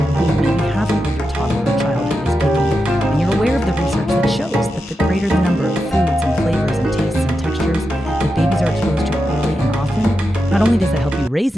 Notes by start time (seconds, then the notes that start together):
Already playing: D#2
0.00 C#3 C#4 C#5
0.14 G3 G4 A#4, high conga, low conga
0.18 low timbale
0.28 G#1, high bongo, low bongo, high conga, low timbale, short guiro
0.38 low timbale
0.43 C3 C4 C5, high bongo, short guiro, claves
0.49 low timbale
0.59 C3 C4 F4 C5, high bongo, high conga, high timbale, long guiro
0.74 D#4, high bongo, high conga
0.89 D#3 D#4 G4, high bongo, high conga, high timbale, short guiro, claves
1.04 C#2, high bongo, high conga, high timbale, short guiro
1.20 F3 F4 G#4, high bongo, high conga, long guiro
1.35 F3 G#3 F4 G#4, high conga, high timbale, claves
1.50 A#1 A#3, high bongo, low bongo, high conga, high timbale, short guiro
1.66 C#3 C4 C#4 C#5, high bongo, high conga, short guiro
1.80 C#4, high bongo, high conga, high timbale, long guiro, claves
1.95 F3 D4 F4 G#4, high bongo, high conga
2.11 D#4, high bongo, high conga, high timbale, short guiro
2.25 D#2 G3 F4 G4 A#4, high bongo, high conga, high timbale, short guiro
2.41 C#3 C#4 G4 C#5, high bongo, high conga, low conga, high timbale, long guiro, claves
2.55 G3 G4 A#4, high conga, low conga, high timbale
2.71 G#1, high bongo, low bongo, high conga, low timbale, short guiro
2.86 C3 C4 F4 C5, high bongo, high timbale, short guiro, claves
3.01 C3 C4 D#4 C5, high bongo, high conga, high timbale, long guiro
3.17 C4, high bongo, high conga
3.32 D#3 G#3 D#4 G4, high bongo, high conga, high timbale, short guiro, claves
3.47 C#2 A#3, high bongo, high conga, high timbale, short guiro
3.62 F3 C4 F4 G#4, high bongo, high conga, long guiro
3.77 F3 C#4 F4 G#4, high conga, high timbale, claves
3.93 A#1 D#4, high bongo, low bongo, high conga, high timbale, short guiro
4.08 C#3 C#4 F4 C#5, high bongo, high conga, short guiro
4.23 A#1 C#4 F4 G#4 A#4, low bongo, high conga, high timbale, long guiro, claves
4.54 A#1 C#4 F4 G#4 A#4, low bongo, high conga, high timbale, long guiro, claves
4.99 D#2 C#4 D#4 G4, low bongo, high conga, high timbale, long guiro, claves
5.30 D#2 C#4 D#4 G4, low bongo, high conga, high timbale, long guiro, claves
5.45 C3 C4 C5, high bongo, high conga, high timbale, long guiro
5.53 G3 A#4
5.60 D#3 G#3 D#4 G4 C5, high conga
5.76 high bongo, high conga, high timbale, low timbale, short guiro, claves
5.85 C4 E5
5.91 D#2 C3 C4 C5 F5, high conga, short guiro
6.07 high bongo, high conga, high timbale, long guiro
6.22 D#3 C4 D#4 G4 D#5, high conga, high timbale, claves
6.37 G#1, high bongo, low bongo, high conga, low timbale, short guiro
6.53 D#3 D#4 F#4, high conga, high timbale, short guiro
6.68 C3 F#3 C4 A#4 C5, high bongo, high conga, high timbale, long guiro, claves
6.83 D#3 G#3 D#4 F#4 C5, high bongo, high conga
6.98 high bongo, high conga, high timbale, low timbale, short guiro
7.14 D#2 C3 C4 C5, high bongo, high conga, short guiro
7.29 high bongo, high conga, high timbale, long guiro, claves
7.44 D#3 D#4 F#4, high bongo, high conga, high timbale
7.59 C#2 D#3 D#4 F#4, high bongo, low bongo, high conga, low timbale, short guiro
7.75 high conga, high timbale, short guiro, claves
7.90 C3 C4 C5, high bongo, high timbale, long guiro
8.05 F3 D#4 F4 G#4 G5, high conga
8.21 high bongo, high conga, high timbale, low timbale, short guiro, claves
8.36 G#1 C3 C4 C#4 C5 F5, high conga, short guiro
8.52 C4 D#5, high bongo, high conga, high timbale, long guiro
8.66 F3 G#3 F4 G#4 C#5, high conga, high timbale, claves
8.82 C#2, high bongo, low bongo, high conga, low timbale, short guiro
8.97 F3 B3 F4 G#4 D5, high conga, high timbale, short guiro
9.12 C#3 C#4 C#5, high bongo, high conga, high timbale, long guiro, claves
9.28 F3 F4 G#4, high bongo, high conga
9.43 high bongo, high conga, high timbale, low timbale, short guiro
9.58 G#1 C#3 C#4 D5, high bongo, high conga, short guiro
9.74 high bongo, high conga, high timbale, long guiro, claves
9.89 F3 F4 G#4, high bongo, high conga, high timbale
10.04 F#1 F3 F4 G#4, high bongo, low bongo, high conga, low timbale, short guiro
10.19 high conga, high timbale, short guiro, claves
10.35 C#3 C#4 C#5, high bongo, high conga, high timbale, long guiro
10.51 F#3 F4 F#4, high conga
10.65 high bongo, high conga, high timbale, low timbale, short guiro, claves
10.81 C#2 C#3 C#4 C#5, high conga, short guiro
10.96 high bongo, high conga, high timbale, long guiro
11.12 F#3 F4 F#4, high conga, high timbale, claves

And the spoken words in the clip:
who maybe have an older toddler or child who is picky. And you're aware of the research that shows that the greater the number of foods and flavors and tastes and textures that babies are exposed to early and often, not only does that help you raise